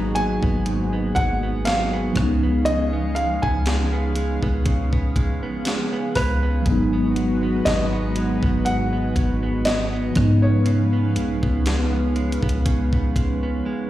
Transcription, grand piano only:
Already playing: A#5
0.15 G#5
1.15 F#5
1.65 F5
2.65 D#5
3.15 F5
3.42 G#5
6.15 B4
7.65 D#5
8.65 F#5
9.65 D#5
10.42 C#5

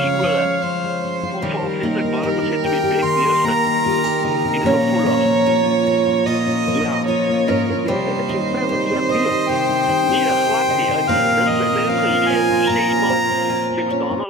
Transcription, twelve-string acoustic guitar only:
1.42 G3
1.83 D#4
2.23 G4
2.64 A#4
3.03 G4
3.44 A#4
3.85 F4
4.04 G4
4.24 D#4
4.66 C#4
5.06 C#4
5.46 F4
5.87 A#4
6.28 F4
6.68 A#4
7.08 F4
7.48 C#4
7.88 G3
8.29 D#4
8.69 G4
9.09 C5
9.49 G4
9.89 C5
10.30 G4
10.70 D#4
11.09 A#3
11.90 F4
12.30 C5
12.69 F4
13.10 C5
13.50 F4
13.90 C#4

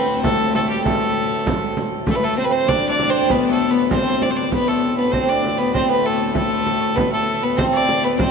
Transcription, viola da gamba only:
Already playing: C4
0.23 A3
0.84 A3
2.06 A3
2.19 A3
2.37 C4
2.51 C4
2.66 D4
3.29 B3
3.68 B3
3.90 C4
4.51 B3
4.99 B3
5.13 C4
5.28 D4
5.59 B3
5.74 C4
5.89 B3
6.06 A3
6.35 A3
6.96 B3
7.11 A3
7.43 B3
7.57 C4
8.03 B3
8.18 C4

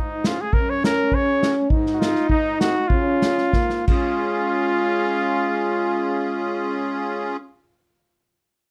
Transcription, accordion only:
Already playing: G#2
0.25 C#4 F4 G#4
0.53 F#2
0.84 C#4 F#4 A#4
1.12 C#3
1.42 C#4 F#4 A#4
1.70 G#2
2.00 C4 D#4 G#4
2.29 G#2
2.61 C4 D#4 G#4
2.90 C#3
3.23 C#4 F4 G#4
3.55 G#2
3.89 C#4 F4 G#4

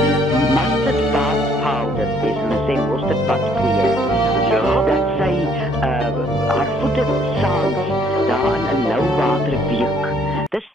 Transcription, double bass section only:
Already playing: G1
0.30 C2
0.85 D2
1.95 G1
2.49 D2
3.03 G1
3.57 G1
4.10 A#1
4.64 C2
5.19 D2
5.73 D2
6.28 G1
6.82 D2
7.36 G1
7.90 G1
8.44 A#1
8.99 D2
9.53 G1
10.09 D2

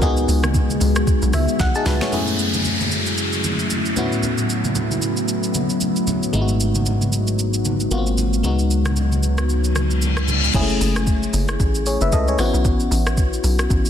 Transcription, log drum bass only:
0.02 C#2
0.28 C#2
0.81 C#2
1.22 B1
1.33 C#2
1.60 B1
1.86 C#2
10.54 F#1
10.81 F#1
11.33 F#1
11.60 A1
12.01 F#1
12.12 C#2
12.38 A1
12.54 B1
12.65 A1
12.91 A1
13.44 B1
13.70 A1

